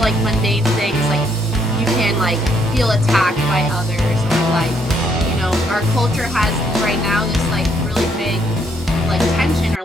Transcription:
<<
  \new Staff \with { instrumentName = "Distorted electric guitar" } { \clef bass \time 4/4 \key a \major \tempo 4 = 98 a,8. a,8 r16 d8 a,8 a,4. | a,8. a,8 r16 d8 a,8 a,8 e8 b,8 | e,8. e,8 r16 a,8 e,8 e,4. | e,8. e,8 r16 a,8 e,8 e,4. | }
  \new Staff \with { instrumentName = "Fingered electric bass" } { \clef bass \time 4/4 \key a \major a,,8. a,,8 r16 d,8 a,,8 a,,4. | a,,8. a,,8 r16 d,8 a,,8 a,,8 e,8 b,,8 | e,,8. e,,8 r16 a,,8 e,,8 e,,4. | e,,8. e,,8 r16 a,,8 e,,8 e,,4. | }
  \new DrumStaff \with { instrumentName = "Drums" } \drummode { \time 4/4 <hho bd>8 <hho bd>8 <hho sn>8 hho8 hho8 <hho bd>8 <hho sn>8 hho16 sn16 | <hho bd>8 <hho bd>8 <hho sn>8 hho8 hho8 <hho bd>8 <hho sn>8 hho8 | <cymc bd>8 <hho bd>8 <hho sn>8 hho8 hho8 <hho bd>8 <hho sn>8 hho8 | <hho bd>8 <hho bd>8 <hho sn>8 hho8 hho8 <hho bd>8 <hho sn>8 hho8 | }
>>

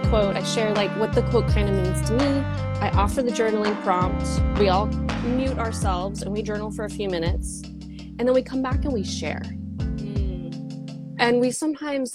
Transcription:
<<
  \new Staff \with { instrumentName = "Tenor saxophone" } { \time 4/4 \key c \dorian \tempo 4 = 83 c'8 d'4 c'8 ees'8. d'8. c'8~ | c'16 r16 ees'8 d'8 c'4. r4 | r1 | r1 | }
  \new Staff \with { instrumentName = "Tine electric piano" } { \time 4/4 \key c \dorian <ees g bes d''>1 | <g a c' ees'>4. <f a c' d'>2~ <f a c' d'>8 | <c, ees g bes d'>1 | <f, ees g a c'>4. <d f a c'>2~ <d f a c'>8 | }
  \new Staff \with { instrumentName = "Slap bass" } { \clef bass \time 4/4 \key c \dorian c,16 r4 r16 c,4. g,,4 | f,16 r4 r16 d,4. a,,16 r16 d,16 f,16 | r1 | r1 | }
  \new DrumStaff \with { instrumentName = "Drums" } \drummode { \time 4/4 <hh bd>16 hh16 hh16 hh16 <hc hh>8 hh16 hh16 <hh bd>8 hh16 hh16 <hc hh>8 hh16 hh16 | <hh bd>16 hh16 hh16 hh16 <hc hh>16 hh16 <hh bd>16 hh16 <hh bd>16 <hc hh>16 hh16 hh16 <hc hh>8 hh16 hh16 | <hh bd>16 hh16 hh16 hh16 hh8 hh16 hh16 <hh bd>8 hh16 hh16 hh8 hh16 hh16 | <hh bd>16 hh16 hh16 hh16 hh8 <hh bd>16 hh16 <hh bd>8 hh16 hh16 hh8 hh16 hh16 | }
>>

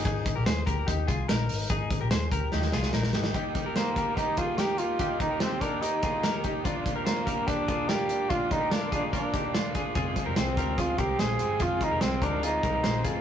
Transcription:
<<
  \new Staff \with { instrumentName = "Clean electric guitar" } { \time 4/4 \key ees \major \tempo 4 = 145 <ees' aes'>8. <g' bes'>16 <aes' c''>8 <g' bes'>8 <ees' g'>8 <f' aes'>8 <ees' bes'>4 | <ees' aes'>8. <g' bes'>16 <aes' c''>8 <g' bes'>8 <ees' g'>8 <f' aes'>8 <ees' bes'>8 <ees' g'>8 | <ees' g'>8. <g' bes'>16 <g' c''>8 <g' bes'>8 <ees' g'>8 <f' aes'>8 <g' bes'>4 | <ees' g'>8. <g' bes'>16 <g' c''>8 <g' bes'>8 <ees' g'>8 <f' aes'>8 <g' bes'>8 <ees' g'>8 |
<d' f'>8. <g' bes'>16 <f' c''>8 <g' bes'>8 <d' g'>8 <f' aes'>8 <f' bes'>4 | <d' f'>8. <ees' g'>16 <f' bes'>8 <f' aes'>8 <f' bes'>8 <ees' g'>8 <d' f'>8 <f' aes'>8 | <f' aes'>8. <g' bes'>16 <aes' c''>8 <g' bes'>8 <f' aes'>8 <g' bes'>8 <aes' c''>4 | <f' aes'>8. <g' bes'>16 <aes' c''>8 <g' bes'>8 <f' aes'>8 <g' bes'>8 <aes' c''>8 <f' aes'>8 | }
  \new Staff \with { instrumentName = "Cor anglais" } { \time 4/4 \key ees \major r1 | r1 | r4 bes4 ees'8 f'8 g'8 f'8~ | f'8 ees'8 c'8 d'8 ees'4. r8 |
r4 bes4 d'4 g'4 | f'8 ees'8 d'8 d'8 d'4. r8 | r4 c'4 f'8 g'8 aes'4 | f'8 ees'8 c'8 d'8 ees'4. r8 | }
  \new Staff \with { instrumentName = "Overdriven electric guitar" } { \time 4/4 \key ees \major r1 | r1 | <ees bes ees' g'>8 <bes ees' g'>8 <ees bes ees' g'>8 <bes ees' g'>8 <ees bes ees' g'>8 <bes ees' g'>8 <ees bes ees' g'>8 <bes ees' g'>8 | <ees bes ees' g'>8 <bes ees' g'>8 <ees bes ees' g'>8 <bes ees' g'>8 <ees bes ees' g'>8 <bes ees' g'>8 <ees bes ees' g'>8 <bes ees' g'>8 |
<bes, f bes d' f'>8 <bes d' f'>8 <f bes d' f'>8 <bes d' f'>8 <bes, f bes d' f'>8 <bes d' f'>8 <f bes d' f'>8 <bes d' f'>8 | <bes, f bes d' f'>8 <bes d' f'>8 <f bes d' f'>8 <bes d' f'>8 <bes, f bes d' f'>8 <bes d' f'>8 <f bes d' f'>8 <bes d' f'>8 | <f, c f aes c' f'>8 <f aes c' f'>8 <f aes c' f'>8 <f aes c' f'>8 <f, c f aes c' f'>8 <f aes c' f'>8 <f aes c' f'>8 <f aes c' f'>8 | <f, c f aes c' f'>8 <f aes c' f'>8 <f aes c' f'>8 <f aes c' f'>8 <f, c f aes c' f'>8 <f aes c' f'>8 <f aes c' f'>8 <f aes c' f'>8 | }
  \new Staff \with { instrumentName = "Fingered electric bass" } { \clef bass \time 4/4 \key ees \major aes,,8. bes,,16 ees,8 d,8 ees,8 c,8 bes,,8 aes,,8 | aes,,8. bes,,16 ees,8 d,8 ees,8 c,8 bes,,8 aes,,8 | r1 | r1 |
r1 | r1 | f,,8 r16 f,,16 c,8 d,4 c,8 bes,,8 g,,8 | f,,8 r16 f,,16 c,8 d,4 c,8 bes,,8 r8 | }
  \new DrumStaff \with { instrumentName = "Drums" } \drummode { \time 4/4 <hh bd>8 <hh bd>8 <hh sn>8 <hh bd>8 <hh bd>8 <hh bd>8 <hh sn>8 hho8 | <hh bd>8 <hh bd>8 <hh sn>8 <hh bd>8 sn16 sn16 sn16 sn16 sn16 sn16 sn16 sn16 | <hh bd>8 <hh bd>8 <hh sn>8 <hh bd>8 <hh bd>8 <hh bd>8 <hh sn>8 hh8 | <hh bd>8 <hh bd>8 <hh sn>8 <hh bd>8 hh8 <hh bd>8 <hh sn>8 <hh bd>8 |
<hh bd>8 <hh bd>8 <hh sn>8 <hh bd>8 <hh bd>8 <hh bd>8 <hh sn>8 hh8 | <hh bd>8 <hh bd>8 <hh sn>8 <hh bd>8 <hh bd>8 <hh bd>8 <hh sn>8 <hh bd>8 | <hh bd>8 <hh bd>8 <hh sn>8 <hh bd>8 <hh bd>8 <hh bd>8 <hh sn>8 hh8 | <hh bd>8 <hh bd>8 <hh sn>8 <hh bd>8 hh8 <hh bd>8 <hh sn>8 <hh bd>8 | }
>>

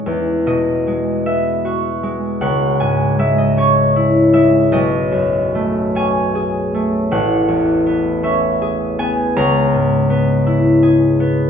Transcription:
<<
  \new Staff \with { instrumentName = "Harp" } { \time 6/8 \key e \major \tempo 4. = 52 e''8 dis''4 e''4. | fis''8 gis''8 e''16 dis''16 cis''4 e''8 | dis''4. gis''4. | fis''4. e''4 gis''8 |
\key cis \dorian ais''2. | }
  \new Staff \with { instrumentName = "Harp" } { \time 6/8 \key e \major <e, gis>8 b,8 gis8 b8 fis'8 gis8 | cis,8 gis,8 gis8 cis'8 e'8 gis8 | b,,8 fis,8 a8 cis'8 gis'8 a8 | a,,8 e,8 b8 cis'8 gis'8 b8 |
\key cis \dorian cis,8 gis,8 b8 e'8 gis'8 b8 | }
>>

